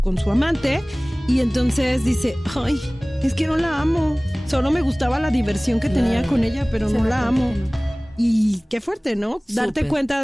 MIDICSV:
0, 0, Header, 1, 5, 480
1, 0, Start_track
1, 0, Tempo, 377121
1, 224, Time_signature, 5, 2, 24, 8
1, 12766, End_track
2, 0, Start_track
2, 0, Title_t, "Lead electric guitar"
2, 0, Program_c, 0, 29
2, 219, Note_on_c, 0, 76, 71
2, 465, Note_off_c, 0, 76, 0
2, 470, Note_on_c, 0, 75, 72
2, 535, Note_off_c, 0, 75, 0
2, 696, Note_on_c, 0, 70, 63
2, 937, Note_off_c, 0, 70, 0
2, 942, Note_on_c, 0, 68, 74
2, 1186, Note_on_c, 0, 64, 66
2, 1194, Note_off_c, 0, 68, 0
2, 1655, Note_off_c, 0, 64, 0
2, 1660, Note_on_c, 0, 66, 74
2, 2620, Note_off_c, 0, 66, 0
2, 2626, Note_on_c, 0, 68, 79
2, 3304, Note_off_c, 0, 68, 0
2, 3355, Note_on_c, 0, 70, 80
2, 3591, Note_on_c, 0, 71, 76
2, 3607, Note_off_c, 0, 70, 0
2, 3658, Note_off_c, 0, 71, 0
2, 3835, Note_on_c, 0, 73, 80
2, 4553, Note_off_c, 0, 73, 0
2, 4558, Note_on_c, 0, 71, 82
2, 5039, Note_off_c, 0, 71, 0
2, 5044, Note_on_c, 0, 75, 92
2, 5495, Note_off_c, 0, 75, 0
2, 5761, Note_on_c, 0, 76, 89
2, 5998, Note_off_c, 0, 76, 0
2, 5998, Note_on_c, 0, 75, 83
2, 6489, Note_on_c, 0, 78, 91
2, 6501, Note_off_c, 0, 75, 0
2, 6917, Note_on_c, 0, 75, 63
2, 6924, Note_off_c, 0, 78, 0
2, 6957, Note_off_c, 0, 75, 0
2, 6962, Note_on_c, 0, 73, 87
2, 7195, Note_off_c, 0, 73, 0
2, 7200, Note_on_c, 0, 75, 96
2, 7683, Note_off_c, 0, 75, 0
2, 7688, Note_on_c, 0, 76, 88
2, 7935, Note_on_c, 0, 71, 82
2, 7937, Note_off_c, 0, 76, 0
2, 8083, Note_on_c, 0, 75, 64
2, 8089, Note_off_c, 0, 71, 0
2, 8177, Note_off_c, 0, 75, 0
2, 8177, Note_on_c, 0, 73, 76
2, 9608, Note_off_c, 0, 73, 0
2, 9846, Note_on_c, 0, 76, 75
2, 10067, Note_off_c, 0, 76, 0
2, 12766, End_track
3, 0, Start_track
3, 0, Title_t, "Tine electric piano"
3, 0, Program_c, 1, 4
3, 215, Note_on_c, 1, 68, 79
3, 515, Note_off_c, 1, 68, 0
3, 700, Note_on_c, 1, 64, 65
3, 999, Note_off_c, 1, 64, 0
3, 1184, Note_on_c, 1, 61, 69
3, 1334, Note_off_c, 1, 61, 0
3, 1427, Note_on_c, 1, 63, 70
3, 1725, Note_off_c, 1, 63, 0
3, 1913, Note_on_c, 1, 64, 63
3, 2210, Note_off_c, 1, 64, 0
3, 2391, Note_on_c, 1, 61, 68
3, 2541, Note_off_c, 1, 61, 0
3, 2628, Note_on_c, 1, 68, 82
3, 2928, Note_off_c, 1, 68, 0
3, 3116, Note_on_c, 1, 64, 67
3, 3414, Note_off_c, 1, 64, 0
3, 3601, Note_on_c, 1, 61, 73
3, 3750, Note_off_c, 1, 61, 0
3, 3843, Note_on_c, 1, 63, 63
3, 4140, Note_off_c, 1, 63, 0
3, 4330, Note_on_c, 1, 64, 71
3, 4626, Note_off_c, 1, 64, 0
3, 4802, Note_on_c, 1, 61, 70
3, 4952, Note_off_c, 1, 61, 0
3, 5040, Note_on_c, 1, 66, 79
3, 5340, Note_off_c, 1, 66, 0
3, 5529, Note_on_c, 1, 63, 67
3, 5826, Note_off_c, 1, 63, 0
3, 6007, Note_on_c, 1, 59, 76
3, 6157, Note_off_c, 1, 59, 0
3, 6246, Note_on_c, 1, 61, 68
3, 6544, Note_off_c, 1, 61, 0
3, 6727, Note_on_c, 1, 63, 67
3, 7025, Note_off_c, 1, 63, 0
3, 7210, Note_on_c, 1, 61, 66
3, 7359, Note_off_c, 1, 61, 0
3, 7441, Note_on_c, 1, 68, 81
3, 7740, Note_off_c, 1, 68, 0
3, 7931, Note_on_c, 1, 64, 70
3, 8226, Note_off_c, 1, 64, 0
3, 8409, Note_on_c, 1, 61, 71
3, 8557, Note_off_c, 1, 61, 0
3, 8649, Note_on_c, 1, 63, 68
3, 8944, Note_off_c, 1, 63, 0
3, 9122, Note_on_c, 1, 64, 71
3, 9417, Note_off_c, 1, 64, 0
3, 9603, Note_on_c, 1, 61, 62
3, 9750, Note_off_c, 1, 61, 0
3, 9839, Note_on_c, 1, 61, 73
3, 10063, Note_off_c, 1, 61, 0
3, 12766, End_track
4, 0, Start_track
4, 0, Title_t, "Fingered electric bass"
4, 0, Program_c, 2, 33
4, 222, Note_on_c, 2, 37, 77
4, 500, Note_off_c, 2, 37, 0
4, 583, Note_on_c, 2, 32, 64
4, 769, Note_off_c, 2, 32, 0
4, 817, Note_on_c, 2, 37, 78
4, 1005, Note_off_c, 2, 37, 0
4, 1178, Note_on_c, 2, 37, 75
4, 1367, Note_off_c, 2, 37, 0
4, 1428, Note_on_c, 2, 37, 69
4, 1705, Note_off_c, 2, 37, 0
4, 1790, Note_on_c, 2, 37, 71
4, 1976, Note_off_c, 2, 37, 0
4, 2029, Note_on_c, 2, 37, 76
4, 2308, Note_off_c, 2, 37, 0
4, 2389, Note_on_c, 2, 37, 79
4, 2576, Note_off_c, 2, 37, 0
4, 2644, Note_on_c, 2, 40, 79
4, 2826, Note_off_c, 2, 40, 0
4, 2988, Note_on_c, 2, 40, 77
4, 3085, Note_off_c, 2, 40, 0
4, 3231, Note_on_c, 2, 32, 77
4, 3419, Note_off_c, 2, 32, 0
4, 3591, Note_on_c, 2, 35, 76
4, 3780, Note_off_c, 2, 35, 0
4, 3847, Note_on_c, 2, 37, 85
4, 4123, Note_off_c, 2, 37, 0
4, 4199, Note_on_c, 2, 42, 72
4, 4386, Note_off_c, 2, 42, 0
4, 4444, Note_on_c, 2, 32, 78
4, 4629, Note_off_c, 2, 32, 0
4, 4808, Note_on_c, 2, 37, 87
4, 4993, Note_off_c, 2, 37, 0
4, 5056, Note_on_c, 2, 37, 81
4, 5330, Note_off_c, 2, 37, 0
4, 5406, Note_on_c, 2, 42, 75
4, 5592, Note_off_c, 2, 42, 0
4, 5652, Note_on_c, 2, 37, 68
4, 5836, Note_off_c, 2, 37, 0
4, 6011, Note_on_c, 2, 37, 86
4, 6195, Note_off_c, 2, 37, 0
4, 6257, Note_on_c, 2, 37, 74
4, 6531, Note_off_c, 2, 37, 0
4, 6617, Note_on_c, 2, 37, 65
4, 6799, Note_off_c, 2, 37, 0
4, 6853, Note_on_c, 2, 37, 69
4, 7129, Note_off_c, 2, 37, 0
4, 7213, Note_on_c, 2, 37, 86
4, 7397, Note_off_c, 2, 37, 0
4, 7460, Note_on_c, 2, 37, 82
4, 7641, Note_off_c, 2, 37, 0
4, 7808, Note_on_c, 2, 40, 82
4, 7902, Note_off_c, 2, 40, 0
4, 8053, Note_on_c, 2, 32, 85
4, 8236, Note_off_c, 2, 32, 0
4, 8417, Note_on_c, 2, 35, 88
4, 8598, Note_off_c, 2, 35, 0
4, 8648, Note_on_c, 2, 37, 79
4, 8923, Note_off_c, 2, 37, 0
4, 9009, Note_on_c, 2, 42, 71
4, 9100, Note_off_c, 2, 42, 0
4, 9130, Note_on_c, 2, 34, 68
4, 9344, Note_off_c, 2, 34, 0
4, 9367, Note_on_c, 2, 35, 75
4, 9582, Note_off_c, 2, 35, 0
4, 9607, Note_on_c, 2, 37, 68
4, 9821, Note_off_c, 2, 37, 0
4, 9849, Note_on_c, 2, 37, 78
4, 10068, Note_off_c, 2, 37, 0
4, 12766, End_track
5, 0, Start_track
5, 0, Title_t, "Drums"
5, 218, Note_on_c, 9, 42, 65
5, 224, Note_on_c, 9, 36, 88
5, 345, Note_off_c, 9, 42, 0
5, 351, Note_off_c, 9, 36, 0
5, 459, Note_on_c, 9, 42, 58
5, 586, Note_off_c, 9, 42, 0
5, 701, Note_on_c, 9, 38, 91
5, 701, Note_on_c, 9, 42, 66
5, 828, Note_off_c, 9, 38, 0
5, 828, Note_off_c, 9, 42, 0
5, 945, Note_on_c, 9, 42, 59
5, 947, Note_on_c, 9, 36, 69
5, 1072, Note_off_c, 9, 42, 0
5, 1074, Note_off_c, 9, 36, 0
5, 1190, Note_on_c, 9, 42, 77
5, 1318, Note_off_c, 9, 42, 0
5, 1429, Note_on_c, 9, 42, 46
5, 1431, Note_on_c, 9, 36, 61
5, 1557, Note_off_c, 9, 42, 0
5, 1558, Note_off_c, 9, 36, 0
5, 1672, Note_on_c, 9, 42, 83
5, 1799, Note_off_c, 9, 42, 0
5, 1916, Note_on_c, 9, 42, 58
5, 2043, Note_off_c, 9, 42, 0
5, 2155, Note_on_c, 9, 38, 105
5, 2155, Note_on_c, 9, 42, 71
5, 2283, Note_off_c, 9, 38, 0
5, 2283, Note_off_c, 9, 42, 0
5, 2403, Note_on_c, 9, 42, 51
5, 2530, Note_off_c, 9, 42, 0
5, 2643, Note_on_c, 9, 36, 93
5, 2644, Note_on_c, 9, 42, 62
5, 2770, Note_off_c, 9, 36, 0
5, 2771, Note_off_c, 9, 42, 0
5, 2888, Note_on_c, 9, 42, 58
5, 3016, Note_off_c, 9, 42, 0
5, 3123, Note_on_c, 9, 38, 89
5, 3123, Note_on_c, 9, 42, 64
5, 3251, Note_off_c, 9, 38, 0
5, 3251, Note_off_c, 9, 42, 0
5, 3366, Note_on_c, 9, 36, 68
5, 3366, Note_on_c, 9, 42, 51
5, 3493, Note_off_c, 9, 36, 0
5, 3493, Note_off_c, 9, 42, 0
5, 3606, Note_on_c, 9, 42, 63
5, 3734, Note_off_c, 9, 42, 0
5, 3849, Note_on_c, 9, 36, 62
5, 3852, Note_on_c, 9, 42, 47
5, 3976, Note_off_c, 9, 36, 0
5, 3979, Note_off_c, 9, 42, 0
5, 4091, Note_on_c, 9, 38, 28
5, 4091, Note_on_c, 9, 42, 75
5, 4218, Note_off_c, 9, 38, 0
5, 4218, Note_off_c, 9, 42, 0
5, 4340, Note_on_c, 9, 42, 51
5, 4467, Note_off_c, 9, 42, 0
5, 4572, Note_on_c, 9, 38, 109
5, 4572, Note_on_c, 9, 42, 76
5, 4699, Note_off_c, 9, 38, 0
5, 4699, Note_off_c, 9, 42, 0
5, 4816, Note_on_c, 9, 42, 59
5, 4943, Note_off_c, 9, 42, 0
5, 5055, Note_on_c, 9, 36, 93
5, 5057, Note_on_c, 9, 42, 70
5, 5183, Note_off_c, 9, 36, 0
5, 5185, Note_off_c, 9, 42, 0
5, 5304, Note_on_c, 9, 42, 51
5, 5432, Note_off_c, 9, 42, 0
5, 5533, Note_on_c, 9, 38, 90
5, 5533, Note_on_c, 9, 42, 75
5, 5660, Note_off_c, 9, 38, 0
5, 5660, Note_off_c, 9, 42, 0
5, 5776, Note_on_c, 9, 36, 77
5, 5776, Note_on_c, 9, 42, 54
5, 5904, Note_off_c, 9, 36, 0
5, 5904, Note_off_c, 9, 42, 0
5, 6020, Note_on_c, 9, 42, 71
5, 6148, Note_off_c, 9, 42, 0
5, 6258, Note_on_c, 9, 36, 56
5, 6258, Note_on_c, 9, 42, 50
5, 6386, Note_off_c, 9, 36, 0
5, 6386, Note_off_c, 9, 42, 0
5, 6502, Note_on_c, 9, 42, 74
5, 6630, Note_off_c, 9, 42, 0
5, 6744, Note_on_c, 9, 42, 52
5, 6871, Note_off_c, 9, 42, 0
5, 6983, Note_on_c, 9, 38, 98
5, 6983, Note_on_c, 9, 42, 75
5, 7110, Note_off_c, 9, 38, 0
5, 7110, Note_off_c, 9, 42, 0
5, 7224, Note_on_c, 9, 42, 55
5, 7352, Note_off_c, 9, 42, 0
5, 7460, Note_on_c, 9, 42, 66
5, 7461, Note_on_c, 9, 36, 93
5, 7588, Note_off_c, 9, 42, 0
5, 7589, Note_off_c, 9, 36, 0
5, 7705, Note_on_c, 9, 38, 30
5, 7705, Note_on_c, 9, 42, 58
5, 7832, Note_off_c, 9, 38, 0
5, 7832, Note_off_c, 9, 42, 0
5, 7941, Note_on_c, 9, 38, 98
5, 7941, Note_on_c, 9, 42, 72
5, 8068, Note_off_c, 9, 38, 0
5, 8068, Note_off_c, 9, 42, 0
5, 8179, Note_on_c, 9, 36, 70
5, 8181, Note_on_c, 9, 42, 54
5, 8307, Note_off_c, 9, 36, 0
5, 8309, Note_off_c, 9, 42, 0
5, 8414, Note_on_c, 9, 42, 67
5, 8417, Note_on_c, 9, 36, 83
5, 8541, Note_off_c, 9, 42, 0
5, 8544, Note_off_c, 9, 36, 0
5, 8649, Note_on_c, 9, 42, 51
5, 8776, Note_off_c, 9, 42, 0
5, 8891, Note_on_c, 9, 42, 73
5, 8894, Note_on_c, 9, 36, 92
5, 9018, Note_off_c, 9, 42, 0
5, 9021, Note_off_c, 9, 36, 0
5, 9133, Note_on_c, 9, 36, 73
5, 9133, Note_on_c, 9, 42, 53
5, 9260, Note_off_c, 9, 36, 0
5, 9260, Note_off_c, 9, 42, 0
5, 9373, Note_on_c, 9, 38, 95
5, 9373, Note_on_c, 9, 42, 81
5, 9500, Note_off_c, 9, 38, 0
5, 9500, Note_off_c, 9, 42, 0
5, 9614, Note_on_c, 9, 42, 56
5, 9741, Note_off_c, 9, 42, 0
5, 9847, Note_on_c, 9, 39, 77
5, 9847, Note_on_c, 9, 43, 88
5, 9848, Note_on_c, 9, 36, 82
5, 9974, Note_off_c, 9, 39, 0
5, 9974, Note_off_c, 9, 43, 0
5, 9976, Note_off_c, 9, 36, 0
5, 12766, End_track
0, 0, End_of_file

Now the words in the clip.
con su amante, y entonces dice, ay, es que no la amo, solo me gustaba la diversión que tenía con ella, pero Se no la amo. que no. Y qué fuerte, ¿no? Darte cuenta